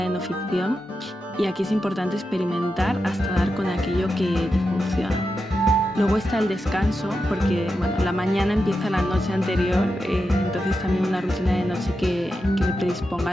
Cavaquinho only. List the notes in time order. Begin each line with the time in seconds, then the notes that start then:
0.05 A#4 C5 D#5
0.19 D#4 A#4 C5 D#5
0.31 A#4 C5 D#5
0.48 F#4 A4 C5 D5
0.63 A4 C5 D5
0.76 muted cavaquinho stroke
0.89 A4 C5 D5
1.05 F#4 A4 C5 D5
1.21 A4 C5 D5
1.33 F#4 A4 C5 D5
1.46 A4 C5 D5
1.63 F#4 A4 C5 D5
1.91 muted cavaquinho stroke
2.04 A4 C5 D5
2.37 A4 C5 D5
2.49 F#4 A4 C5 D5
2.62 A4 C5 D5
2.79 G4 A#4 D5 F5
2.94 A#4 D5 F5
3.07 muted cavaquinho stroke
3.19 A#4 D5 F5
3.36 G4 A#4 D5 F5
3.51 A#4 D5 F5
3.63 G4 A#4 D5 F5
3.77 A#4 D5 F5
3.94 D4 C5 D5 F#5
4.22 muted cavaquinho stroke
4.34 C5 D5 F#5
4.66 C5 D5 F#5
4.79 D4 C5 D5 F#5
4.92 C5 D5 F#5
5.09 G4 A4 C#5 E5
5.24 A4 C#5 E5
5.37 muted cavaquinho stroke
5.50 A4 C#5 E5
5.67 G4 A4 C#5 E5
5.82 A4 C#5 E5
5.95 G4 A4 C#5 E5
6.07 A4 C#5 E5
6.24 F#4 A4 C5 D5
6.52 muted cavaquinho stroke
6.65 A4 C5 D5
6.97 A4 C5 D5
7.10 F#4 A4 C5 D5
7.23 A4 C5 D5
7.40 G4 A#4 D5 F5
7.56 A#4 D5 F5
7.69 muted cavaquinho stroke
7.81 A#4 D5 F5
7.98 G4 A#4 D5 F5
8.12 A#4 D5 F5
8.25 G4 A#4 D5 F5
8.39 A#4 D5 F5
8.56 F#4 A4 C5 D5
8.83 muted cavaquinho stroke
8.97 A4 C5 D5
9.29 A4 C5 D5
9.42 F#4 A4 C5 D5
9.55 A4 C5 D5
9.72 G4 A#4 D5 F5
9.87 A#4 D5 F5
9.99 muted cavaquinho stroke
10.13 A#4 D5 F5
10.30 G4 A#4 D5 F5
10.44 A#4 D5 F5
10.57 G4 A#4 D5 F5
10.71 A#4 D5 F5
10.87 G4 A#4 D5 F5
11.15 muted cavaquinho stroke
11.29 A#4 D5 F5
11.59 A#4 D5 F5
11.73 G4 A#4 D5 F5
11.86 A#4 D5 F5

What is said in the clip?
de no ficción y aquí es importante experimentar hasta dar con aquello que te funciona. Luego está el descanso, porque bueno, la mañana empieza la noche anterior, eh, entonces también una rutina de noche que, me predisponga